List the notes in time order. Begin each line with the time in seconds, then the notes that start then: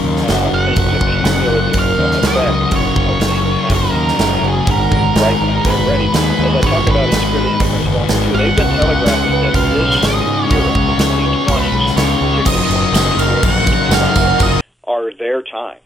Already playing: F#2 C#3 F#3 A#3 A#4
0.04 D#2 D#4 A#4 C#5
0.16 snare
0.27 F#1 F#2 C#3 F#3 A#3 D#4 F#4 A#4 C#5, snare, open hi-hat
0.52 F#1 D#4 F#4 A#4 C#5 F#5
0.76 F#1 F#2 C#3 F#3 A#3 D#4 F#4 A#4, kick, open hi-hat
0.80 C#5
1.01 F#1 D#4 A#4 C#5, kick
1.23 F#1 F#2 C#3 F#3 G#4, snare, open hi-hat
1.28 A#3 D#4 A#4 C#5
1.48 F#1 A#4 C#5
1.52 D#4 A#4
1.72 F#1 F#2 C#3 F#3 A#3 D#4 A#4, kick, open hi-hat
1.77 A#4 C#5 F5
1.98 D#2 D#4 A#4 C#5
2.11 snare
2.21 C#2 F#2 C#3 F#3 A#3 D#4 F#4 A#4 C#5, snare, open hi-hat
2.27 D#5
2.47 C#2 D#4 F#4 A#4 C#5
2.71 F#1 F#2 C#3 F#3 A#3 D#4 F#4 A#4 C#5, kick, open hi-hat
2.75 C#5
2.96 F#1 D#4 A#4 C#5, kick
3.20 F#1 F#2 C#3 F#3 A#3 D#4 G#4 A#4 C#5, snare, open hi-hat
3.45 D#4 A#4 C#5
3.69 F#1 F#2 C#3 F#3 A#3 D#4 A#4 C#5, kick, open hi-hat
3.75 A#4
3.93 D#2 D#4 C#5
4.08 snare
4.18 F#1 F#2 C#3 F#3 A#3 D#4 F#4 A#4 C#5, snare, open hi-hat
4.41 F#1 D#4 F#4 A#4 C#5
4.48 G#4
4.66 G#1 G#2 D#3 G#3 B3 D#4 F#4 G#4, kick, open hi-hat
4.71 A#4
4.91 G#1 D#4 G#4, kick
5.15 G#1 G#2 D#3 G#3 B3 D#4 G#4, snare, open hi-hat
5.39 G#1 B3 D#4 G#4 B4
5.64 G#1 G#2 D#3 G#3 B3 D#4 G#4 B4, kick, open hi-hat
5.70 B4
5.88 F#1 D#4 G#4
6.13 D#2 G#2 D#3 G#3 B3 D#4 G#4 B4, snare, open hi-hat
6.38 D#2 D#4 G#4
6.61 G#1 G#2 D#3 G#3 B3 D#4 F#4 G#4, kick, open hi-hat
6.66 C#5
6.86 G#1 B3 D#4 G#4 B4, kick
7.11 G#1 G#2 D#3 G#3 D#4 G#4, snare, open hi-hat
7.35 B3 D#4 G#4 B4
7.59 G#1 G#2 D#3 G#3 B3 D#4 G#4 B4, kick, open hi-hat
7.83 F#1 B3 D#4 G#4
8.08 G#1 G#2 D#3 G#3 B3 D#4 G#4, snare, open hi-hat
8.33 G#1 G#4 F#5
8.56 C#2 C#3 F#3 G#3 B3 C#4 F#4 G#4, kick, open hi-hat
8.82 C#2 B3 F#4 G#4, kick
9.05 C#2 C#3 F#3 G#3 B3 C#4 F#4 G#4, snare, open hi-hat
9.29 C#2 B3 F#4 G#4 B4
9.52 C#2 C#3 F#3 G#3 B3 C#4 F#4 G#4 B4 F5, kick, open hi-hat
9.78 B1 B3 F#4 G#4
9.91 snare
10.01 G#1 C#3 F#3 G#3 B3 C#4 G#4, snare, open hi-hat
10.05 F#4 G#4 D#5
10.26 G#2 B3 F#4 G#4
10.50 C#2 C#3 F#3 G#3 B3 C#4 F#4 G#4 C#5, kick, open hi-hat
10.75 C#2 B3 F#4 G#4, kick
10.98 C#2 C#3 F#3 G#3 B3 C#4 F#4 G#4, snare, open hi-hat
11.24 B3 F#4 G#4 B4
11.48 C#2 C#3 F#3 G#3 B3 C#4 F#4 G#4 B4, kick, open hi-hat
11.72 B1 B3 F#4 G#4
11.86 snare
11.96 C#2 C#3 F#3 G#3 B3 F#4 G#4 C#5, snare, open hi-hat
12.00 C#4 G#4
12.21 C#2 B3 F#4 G#4
12.45 F#1 F#2 C#3 F#3 C#4 D#4 F4 A#4 D#5 A#5 C#6, kick, crash, tambourine
12.49 F#3
12.68 F#1, crash
12.92 F#1 F#2 C#3 F#4, snare, tambourine, crash
12.97 F#3
13.17 F#1 A#4 F5, tambourine, crash
13.42 A#1 F#2 C#3 F#3 A#4 F#5, kick, tambourine, crash
13.67 F#3 C#4 D#4 A#4, kick, tambourine, crash
13.89 F#1 F#2 C#3 F#3 F#4, snare, tambourine, crash
13.93 F#3 C#4 D#4 A#4 F5
14.15 F#1 F#4, kick, tambourine, crash
14.39 F#1 F#2 C#3 F#3 C#4 D#4 F4 A#4 D#5, kick, tambourine, crash